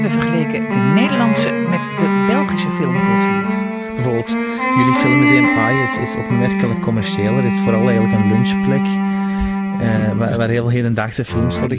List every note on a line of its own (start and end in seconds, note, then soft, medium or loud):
0.07 0.40 A#3 medium
0.38 0.72 A3 medium
0.71 1.05 G3 medium
1.05 1.36 C#3 medium
1.05 1.38 G#3 medium
1.36 1.69 A#3 medium
1.67 2.00 G#3 medium
1.98 2.48 G3 medium
2.48 2.97 F3 medium
2.95 3.45 G3 medium
3.45 4.25 A3 medium
4.28 4.60 A#3 medium
4.60 4.93 C4 medium
4.95 5.41 A3 medium
4.95 5.45 D4 medium
5.44 5.95 C4 medium
5.94 6.29 A3 medium
6.30 6.65 G3 medium
6.65 7.01 F3 soft
7.02 10.16 G3 medium
11.28 11.55 F2 soft
11.53 11.68 A3 medium